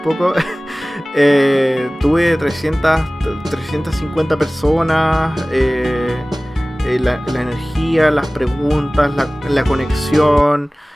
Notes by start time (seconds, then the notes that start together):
Already playing: C#5
0.09 F#3 A3 C#4 F#4 A4
0.33 F#3 A3 C#4 F#4 C#5
0.81 F#3 A3 C#4 F#4 B4
1.06 A4
1.29 F#3 A3 C#4 F#4 A4
1.53 F#3 A3 C#4 F#4
1.77 F#3 A3 C#4 F#4 C#5
2.01 F1 F3 G#3 C#4 F4 G#4, kick, closed hi-hat
2.25 F1 F3 G#3 C#4 F4 B4, closed hi-hat
2.49 F1, snare, closed hi-hat
2.72 F1 F3 G#3 C#4 F4 A4, kick, closed hi-hat
2.96 F1 G#4, kick, closed hi-hat
3.20 F1 F3 G#3 C#4 F4 G#4, kick, closed hi-hat
3.45 F1 F3 G#3 C#4 F4, snare, closed hi-hat
3.68 F1 F3 G#3 C#4 F4 B4, closed hi-hat
3.93 F1 F3 G#3 C#4 F4 G#4, kick, closed hi-hat
4.16 F1 F3 G#3 C#4 F4 B4, closed hi-hat
4.40 F1, snare, closed hi-hat
4.64 F1 F3 G#3 C#4 F4 A4, kick, closed hi-hat
4.88 F1 G#4, closed hi-hat
5.11 F1 F3 G#3 C#4 F4 G#4, kick, snare, closed hi-hat
5.36 F1 F3 G#3 C#4 F4, snare, closed hi-hat
5.59 B1 D#3 G#3 D#4 F#4 B4, kick, closed hi-hat
5.83 B2 D#3 G#3 D#4 F#4 G#4, closed hi-hat
6.07 B1 D#3 G#3 D#4 F#4 B4, closed hi-hat
6.32 B1, snare, closed hi-hat
6.55 B1 D#3 G#3 D#4 F#4 A4, kick, closed hi-hat
6.79 B1 G#4, kick, closed hi-hat
7.02 B1 D#3 G#3 D#4 F#4 G#4, kick, closed hi-hat
7.26 B1 D#3 G#3 D#4 F#4, snare, closed hi-hat
7.50 B1 D#3 G#3 D#4 F#4 B4, closed hi-hat
7.74 B1 B2 D#3 G#3 D#4 F#4 G#4, kick, closed hi-hat
7.98 B1 D#3 G#3 D#4 F#4 B4, closed hi-hat
8.23 B1, snare, closed hi-hat
8.46 B1 D#3 G#3 D#4 F#4 A4, kick, closed hi-hat
8.70 B1 G#4, kick, closed hi-hat
8.93 B1 D#3 G#3 D#4 F#4 G#4, kick, closed hi-hat
9.17 B1 D#3 G#3 D#4 F#4, snare, closed hi-hat
9.42 B1 D#3 G#3 D#4 F#4 B4, open hi-hat
9.65 F#1 F#3 A3 C#4 F#4 A4, kick, crash
9.90 F#1 A4 C#5, kick, ride, tambourine
10.13 F#1 F#3 A3 C#4 F#4 G#4, snare, ride, tambourine
10.37 F#1 B4, kick, ride, tambourine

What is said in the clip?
poco, eh, tuve 300, 350 personas, eh, eh, la, energía, las preguntas, la, la conexión.